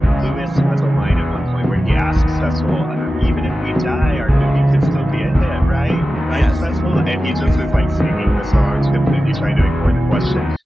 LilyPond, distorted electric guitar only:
\new Staff \with { instrumentName = "Distorted electric guitar" } { \clef bass \time 4/4 \key e \major \tempo 4 = 113 <cis e gis>8 <cis e>8 <cis e>8 <cis e>8 <e, b, e>8 <e, b,>8 <e, b,>8 <dis b dis'>8 | <dis b dis'>8 <dis b>8 <dis b>8 <dis b>8 <dis b>8 <dis b dis'>8 <dis b>8 <dis b>8 | <cis e gis>8 <cis e>8 <cis e>8 <cis e>8 <e, b, e>8 <e, b,>8 <e, b, e>8 <dis b dis'>8 | <dis b>8 <dis b>8 <dis b>8 <dis b>8 <dis b>8 <dis b>8 <dis b dis'>8 <dis b dis'>8 |
<cis e gis>8 <cis e>8 <cis e>8 <cis e>8 <e, b, e>8 <e, b,>8 <e, b, e>8 <dis b dis'>8 | }